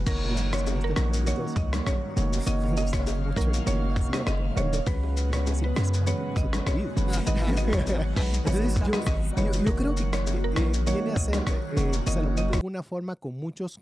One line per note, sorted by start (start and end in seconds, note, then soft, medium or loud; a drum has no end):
0.06 0.93 F#1 loud
0.06 4.83 D#3 medium
0.06 12.61 F#3 medium
0.06 0.49 A#3 medium
0.06 4.83 A#3 medium
0.06 4.83 C#4 medium
0.06 0.49 D#4 medium
0.06 0.49 F#4 medium
0.06 2.44 F#4 loud
0.06 0.33 A#4 loud
0.06 0.49 C#5 loud
0.06 kick loud
0.06 crash medium
0.06 low conga medium
0.06 shaker medium
0.24 high bongo soft
0.37 shaker medium
0.53 0.73 A#3 medium
0.53 0.73 D#4 medium
0.53 0.73 F#4 medium
0.53 0.73 C#5 medium
0.53 0.65 C#5 medium
0.53 cross-stick medium
0.53 shaker medium
0.66 high bongo medium
0.66 shaker medium
0.84 0.95 A#4 medium
0.96 1.33 A#1 loud
0.96 1.18 A#3 medium
0.96 1.18 D#4 medium
0.96 1.18 F#4 medium
0.96 1.11 A#4 medium
0.96 1.19 C#5 medium
0.96 cross-stick loud
0.96 shaker medium
1.13 shaker medium
1.26 1.69 A#3 medium
1.26 1.69 D#4 medium
1.26 1.69 F#4 medium
1.26 1.69 C#5 loud
1.26 1.41 C#5 medium
1.26 low conga medium
1.26 shaker medium
1.56 1.80 C#2 medium
1.56 1.71 D#5 medium
1.56 kick medium
1.56 mid tom medium
1.56 shaker soft
1.73 1.93 A#3 medium
1.73 1.93 D#4 medium
1.73 1.93 F#4 medium
1.73 1.93 C#5 medium
1.73 cross-stick medium
1.73 low bongo medium
1.73 shaker medium
1.86 2.31 C#5 medium
1.86 kick loud
1.86 cross-stick medium
1.86 high bongo medium
1.86 shaker medium
2.16 2.40 F1 loud
2.16 2.38 A#3 medium
2.16 2.38 D#4 medium
2.16 2.38 F#4 medium
2.16 2.39 C#5 medium
2.16 low bongo medium
2.16 low conga medium
2.16 shaker medium
2.33 shaker medium
2.46 3.33 F#1 loud
2.46 2.89 A#3 medium
2.46 2.89 D#4 medium
2.46 2.89 F#4 medium
2.46 2.89 C#5 loud
2.46 2.61 D#5 medium
2.46 4.84 F5 loud
2.46 low conga medium
2.46 shaker medium
2.64 high bongo medium
2.77 2.91 D#5 medium
2.77 shaker medium
2.93 3.13 A#3 medium
2.93 3.13 D#4 medium
2.93 3.13 F#4 medium
2.93 3.13 C#5 medium
2.93 3.05 C#5 medium
2.93 kick loud
2.93 cross-stick medium
2.93 shaker medium
3.06 high bongo medium
3.06 shaker medium
3.36 3.60 A#1 loud
3.36 3.58 A#3 medium
3.36 3.58 D#4 medium
3.36 3.58 F#4 medium
3.36 3.51 A#4 medium
3.36 3.58 C#5 medium
3.36 kick loud
3.36 shaker medium
3.54 shaker medium
3.66 4.03 F#1 loud
3.66 4.09 A#3 loud
3.66 4.09 D#4 medium
3.66 4.09 F#4 medium
3.66 4.09 C#5 loud
3.66 3.81 C#5 medium
3.66 low conga medium
3.66 shaker medium
3.96 kick medium
3.96 mid tom medium
3.96 shaker soft
4.13 4.33 A#3 medium
4.13 4.33 D#4 medium
4.13 4.33 F#4 medium
4.13 4.33 C#5 medium
4.13 4.25 D#5 medium
4.13 cross-stick loud
4.13 low bongo medium
4.13 shaker medium
4.27 4.50 F#1 medium
4.27 4.41 D#5 medium
4.27 cross-stick medium
4.27 high bongo medium
4.27 shaker medium
4.56 4.80 D#1 loud
4.56 4.78 A#3 medium
4.56 4.78 D#4 medium
4.56 4.78 F#4 medium
4.56 4.79 C#5 medium
4.56 4.71 C#5 medium
4.56 low bongo medium
4.56 low conga medium
4.56 shaker medium
4.73 shaker medium
4.86 5.73 C#2 loud
4.86 7.24 C#3 medium
4.86 5.29 G#3 medium
4.86 9.62 G#3 medium
4.86 7.24 B3 medium
4.86 5.29 C#4 medium
4.86 12.61 F#4 loud
4.86 5.29 F#4 medium
4.86 5.29 B4 loud
4.86 5.13 B4 loud
4.86 kick loud
4.86 low conga medium
4.86 shaker medium
5.03 high bongo soft
5.17 shaker medium
5.33 5.53 G#3 medium
5.33 5.53 C#4 medium
5.33 5.53 F#4 medium
5.33 5.53 B4 medium
5.33 5.45 C#5 medium
5.33 cross-stick loud
5.33 shaker medium
5.46 high bongo medium
5.46 shaker medium
5.64 5.75 B4 medium
5.76 6.13 F#2 medium
5.76 5.98 G#3 medium
5.76 5.98 C#4 medium
5.76 5.98 F#4 medium
5.76 5.98 B4 medium
5.76 5.91 B4 medium
5.76 cross-stick loud
5.76 shaker medium
5.93 shaker medium
6.06 6.49 G#3 loud
6.06 6.49 C#4 medium
6.06 6.49 F#4 medium
6.06 6.49 B4 loud
6.06 6.21 C#5 medium
6.06 low conga medium
6.06 shaker medium
6.36 6.60 G#1 medium
6.36 6.51 D#5 medium
6.36 kick medium
6.36 mid tom medium
6.36 shaker soft
6.53 6.73 G#3 medium
6.53 6.73 C#4 medium
6.53 6.73 F#4 medium
6.53 6.73 B4 medium
6.53 cross-stick medium
6.53 low bongo medium
6.53 shaker medium
6.66 7.11 C#5 medium
6.66 kick loud
6.66 cross-stick medium
6.66 high bongo medium
6.66 shaker medium
6.96 7.20 F#1 loud
6.96 7.18 G#3 medium
6.96 7.18 C#4 medium
6.96 7.18 F#4 medium
6.96 7.19 B4 medium
6.96 low bongo medium
6.96 low conga medium
6.96 shaker medium
7.13 shaker medium
7.26 8.13 G#1 loud
7.26 12.61 D#3 medium
7.26 7.69 G#3 loud
7.26 9.64 B3 medium
7.26 7.69 D#4 medium
7.26 7.69 F#4 medium
7.26 7.69 B4 loud
7.26 7.41 D#5 medium
7.26 low conga medium
7.26 shaker medium
7.43 high bongo soft
7.57 7.71 D#5 medium
7.57 low bongo medium
7.57 shaker medium
7.73 7.93 G#3 medium
7.73 7.93 D#4 medium
7.73 7.93 F#4 medium
7.73 7.93 B4 medium
7.73 7.85 C#5 medium
7.73 kick loud
7.73 cross-stick loud
7.73 mid tom loud
7.73 low bongo medium
7.73 shaker medium
7.86 high bongo medium
7.86 shaker medium
8.16 8.40 B1 medium
8.16 8.38 G#3 medium
8.16 8.38 D#4 medium
8.16 8.38 F#4 medium
8.16 8.39 B4 medium
8.16 8.31 B4 medium
8.16 kick loud
8.16 open hi-hat medium
8.16 shaker medium
8.33 shaker medium
8.46 8.83 G#1 loud
8.46 8.89 G#3 loud
8.46 8.89 D#4 medium
8.46 8.89 F#4 medium
8.46 8.89 B4 loud
8.46 8.61 C#5 medium
8.46 low conga medium
8.46 shaker medium
8.76 kick medium
8.76 mid tom medium
8.76 shaker soft
8.93 9.13 G#3 medium
8.93 9.13 D#4 medium
8.93 9.13 F#4 medium
8.93 9.13 B4 medium
8.93 9.05 D#5 medium
8.93 cross-stick medium
8.93 low bongo medium
8.93 shaker medium
9.06 9.30 G#1 loud
9.06 9.21 D#5 medium
9.06 kick loud
9.06 cross-stick medium
9.06 high bongo medium
9.06 shaker medium
9.36 9.60 F#1 medium
9.36 9.58 G#3 medium
9.36 9.58 D#4 medium
9.36 9.58 F#4 medium
9.36 9.58 B4 medium
9.36 9.51 C#5 medium
9.36 low bongo medium
9.36 low conga medium
9.36 shaker medium
9.53 shaker medium
9.66 10.53 F#1 loud
9.66 10.09 A#3 medium
9.66 12.61 A#3 medium
9.66 12.61 C#4 medium
9.66 10.09 D#4 medium
9.66 10.09 F#4 medium
9.66 9.93 A#4 loud
9.66 10.09 C#5 loud
9.66 kick loud
9.66 low conga medium
9.66 shaker medium
9.84 high bongo soft
9.97 shaker medium
10.13 10.33 A#3 medium
10.13 10.33 D#4 medium
10.13 10.33 F#4 medium
10.13 10.33 C#5 medium
10.13 10.25 C#5 medium
10.13 cross-stick medium
10.13 shaker medium
10.26 high bongo medium
10.26 shaker medium
10.44 10.55 A#4 medium
10.56 10.93 A#1 loud
10.56 10.78 A#3 medium
10.56 10.78 D#4 medium
10.56 10.78 F#4 medium
10.56 10.71 A#4 medium
10.56 10.78 C#5 medium
10.56 cross-stick loud
10.56 shaker medium
10.73 shaker medium
10.86 11.29 A#3 loud
10.86 11.29 D#4 medium
10.86 11.29 F#4 medium
10.86 11.29 C#5 loud
10.86 11.01 C#5 medium
10.86 low conga medium
10.86 shaker medium
11.16 11.40 C#2 medium
11.16 11.31 D#5 medium
11.16 kick medium
11.16 mid tom medium
11.16 shaker soft
11.33 11.53 A#3 medium
11.33 11.53 D#4 medium
11.33 11.53 F#4 medium
11.33 11.53 C#5 medium
11.33 cross-stick medium
11.33 low bongo medium
11.33 shaker medium
11.46 11.91 C#5 medium
11.46 kick loud
11.46 cross-stick medium
11.46 high bongo medium
11.46 shaker medium
11.76 12.00 F1 loud
11.76 11.98 A#3 medium
11.76 11.98 D#4 medium
11.76 11.98 F#4 medium
11.76 11.98 C#5 medium
11.76 low bongo medium
11.76 low conga medium
11.76 shaker medium
11.93 shaker medium
12.06 12.61 F#1 loud
12.06 12.49 A#3 medium
12.06 12.49 D#4 medium
12.06 12.49 F#4 medium
12.06 12.49 C#5 loud
12.06 12.21 D#5 medium
12.06 low conga medium
12.06 shaker medium
12.23 high bongo soft
12.37 12.51 D#5 medium
12.37 shaker medium
12.53 12.61 A#3 medium
12.53 12.61 D#4 medium
12.53 12.61 F#4 medium
12.53 12.61 C#5 medium
12.53 kick loud
12.53 cross-stick medium
12.53 shaker medium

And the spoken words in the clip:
Y la respuesta de mi abuelito me, me, me, gustaba mucho y la sigo recordando, en la que decía, es para que no se te olvide. Entonces yo, yo, creo que, que, eh, viene a ser eh, Salomón de alguna forma con muchos